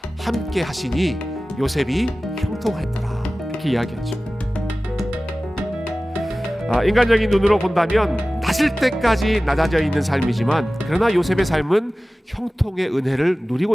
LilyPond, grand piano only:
\new Staff \with { instrumentName = "Grand piano" } { \time 4/4 \key gis \minor \tempo 4 = 206 r8 <fis fis' gis'>8 <dis dis' dis''>8 <fis fis' gis'>4 <fis fis' gis'>4 <dis dis' dis''>8 | <dis dis' dis''>8 <fis fis' gis'>4 <dis dis' dis''>8 <fis fis' gis'>8 <fis fis' gis'>4 <dis dis' dis''>8~ | <dis dis' dis''>8 <gis gis' ais'>8 <dis dis' dis''>8 <gis gis' ais'>4 <gis gis' ais'>4 <dis dis' dis''>8 | <dis dis' dis''>8 <gis gis' ais'>4 <dis dis' dis''>8 <gis gis' ais'>8 <gis gis' ais'>4 <dis dis' dis''>8 |
r8 <fis fis' gis'>4 <dis dis' dis''>4 <fis fis' gis'>4 <e e' e''>8 | <e e' e''>4 <e e' e''>8 <gis gis' b'>4 <e e' e''>4 <a a' cis''>8~ | <a a' cis''>8 <a a' cis''>4 <e e' e''>4 <a a' cis''>4 <e e' e''>8 | <e e' e''>4 <e e' e''>8 <g g' ais'>4 <e e' e''>4 <fis fis' bes'>8~ |
<fis fis' bes'>8 <fis fis' ais'>4 <dis dis' dis''>4 <fis fis' ais'>4 <cis cis' cis''>8 | <cis cis' cis''>4 <cis cis' cis''>8 <g g' ais'>4 <cis cis' cis''>4 <fis fis' gis'>8 | }